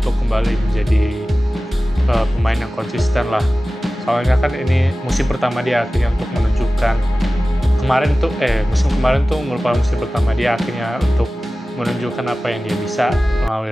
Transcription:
Already playing: sub bass F1, felt piano F3 G3 F4, upright piano F3 D#4 G#5, string section F3 C4 D#4 G#4
0.02 felt piano G#3, ride, tambourine
0.28 tambourine
0.44 felt piano F3, snare, ride, tambourine
0.69 tambourine
0.84 sub bass C2, upright piano F3 D#4, felt piano F3, kick, ride, tambourine
0.90 upright piano G#4
1.11 tambourine
1.29 felt piano G#3, kick, ride, tambourine
1.53 snare, tambourine
1.71 sub bass D#1, felt piano F3, ride, tambourine
1.95 sub bass C2, snare, tambourine
2.13 sub bass F1, felt piano F3, snare, open hi-hat, tambourine
2.38 kick
2.54 felt piano G#3, ride, tambourine
2.80 snare, tambourine
2.96 upright piano F3 D#4, felt piano F3, kick, ride, tambourine
3.01 upright piano G#4
3.22 tambourine
3.40 felt piano F3, kick, ride, tambourine
3.64 snare, tambourine
3.82 felt piano G#3, snare, ride, tambourine
4.08 tambourine
4.22 sub bass C2, upright piano F3 D#4, felt piano F3, kick, ride, tambourine
4.28 upright piano G#4
4.49 ride, tambourine
4.67 sub bass F2, felt piano F3, ride, tambourine
4.91 tambourine
5.09 sub bass F1, felt piano G#3, snare, ride, tambourine
5.33 tambourine
5.51 felt piano F3, ride, tambourine
5.93 sub bass F1, felt piano F3, kick, ride, tambourine
6.18 snare, tambourine
6.33 sub bass F1, upright piano F3 D#4, felt piano G#3, kick, ride, tambourine
6.38 upright piano G#4
6.61 tambourine
6.77 felt piano F3, ride, tambourine
7.02 tambourine
7.20 felt piano F3, snare, ride, tambourine
7.45 tambourine
7.60 sub bass C2, upright piano F3 D#4, felt piano G#3, kick, ride, tambourine
7.65 upright piano G#4
7.87 tambourine
8.04 felt piano F3, kick, ride, tambourine
8.30 snare, tambourine
8.47 sub bass D#1, felt piano F3, ride, tambourine
8.72 sub bass C2, snare, tambourine
8.90 sub bass F1, felt piano G#3, snare, open hi-hat, tambourine
9.14 kick
9.31 felt piano F3, ride, tambourine
9.57 snare, tambourine
9.71 upright piano F3 D#4, felt piano F3, kick, ride, tambourine
9.76 upright piano G#4
9.98 tambourine
10.16 felt piano G#3, kick, ride, tambourine
10.41 snare, tambourine
10.58 felt piano F3, snare, ride, tambourine
10.84 tambourine
10.98 sub bass C2, upright piano F3 D#4, felt piano F3, ride, tambourine
11.02 upright piano G#4, snare
11.25 ride, tambourine
11.43 felt piano G#3, ride, tambourine
11.68 tambourine
11.85 felt piano F3, snare, ride, tambourine
12.09 upright piano F3 D#4 G#4, tambourine
12.27 felt piano F3, ride, tambourine
12.52 tambourine
12.69 upright piano F3 D#4 G#4, felt piano G#3, snare, ride, tambourine
12.95 tambourine
13.09 sub bass F1, upright piano F3 D#4, felt piano F3, string section F3 G#3 C4 D#4, muted trumpet G#4, kick, ride, tambourine
13.15 upright piano G#4

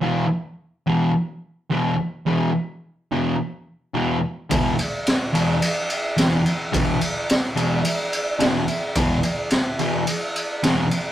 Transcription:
0.02 distorted electric guitar E2 B2 E3
0.87 distorted electric guitar E2 B2 E3
1.71 distorted electric guitar E2 B2 E3
2.26 distorted electric guitar E2 B2 E3
3.12 distorted electric guitar E2 B2 E3
3.94 distorted electric guitar E2 B2 E3
4.50 distorted electric guitar E2 B2 E3, kick, ride
4.79 ride
5.07 snare, ride
5.33 distorted electric guitar E2 B2 E3, ride
5.62 ride
5.90 ride
6.17 distorted electric guitar E2 B2 E3, snare, ride
6.46 ride
6.72 distorted electric guitar E2 B2 E3, kick, ride
7.01 ride
7.29 snare, ride
7.56 distorted electric guitar E2 B2 E3, ride
7.85 ride
8.13 ride
8.39 distorted electric guitar E2 B2 E3, snare, ride
8.68 ride
8.95 distorted electric guitar E2 B2 E3, kick, ride
9.23 ride
9.50 snare, ride
9.79 distorted electric guitar E2 B2 E3, ride
10.07 ride
10.36 ride
10.63 distorted electric guitar E2 B2 E3, snare, ride
10.91 ride

